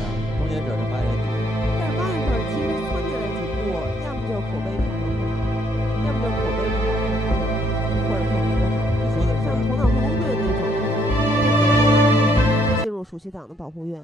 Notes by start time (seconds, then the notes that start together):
Already playing: A1 A2 E3 E4 G4 C5 E5 G5 C6, impact
0.08 A2
0.37 A2 D6, taiko
0.71 A2
1.00 A2 A3 A4 D#6, taiko
1.34 A2
1.63 A2, taiko
1.96 A3
2.26 A2 G3 G4, taiko
2.59 A2, taiko low-mid
2.90 A2 E3 E4, taiko
3.22 A2
3.53 A2, taiko
3.85 A2, taiko low-mid
4.16 A2, taiko
4.47 D3 A3 D4
4.78 A1 A2 E3 E4 G4 C5 E5 G5 C6 D#6, taiko
5.11 A2, taiko low-mid
5.42 A2 D6, taiko
5.74 A2
6.05 A2 A3 A4, taiko
6.37 A2, taiko low-mid
6.69 A2, taiko
7.00 A3
7.30 A2 G3 G4, taiko
7.39 E6
7.63 A2, taiko low-mid
7.93 A2 E3 E4, taiko
8.25 A2
8.57 A2, taiko
8.89 A2, taiko low-mid
9.21 A2, taiko
9.53 A3
9.83 A1 A2 G3 G4 A4 C5 E5 A5 C6, taiko
10.15 A2, taiko low-mid
10.47 A2, taiko
10.80 A2
11.09 A2 D4 D5 E6, taiko
11.41 A2, taiko low-mid
11.73 A2, taiko
12.06 A3
12.37 A2 C4 C5, taiko
12.68 A2 A3 A4, taiko low-mid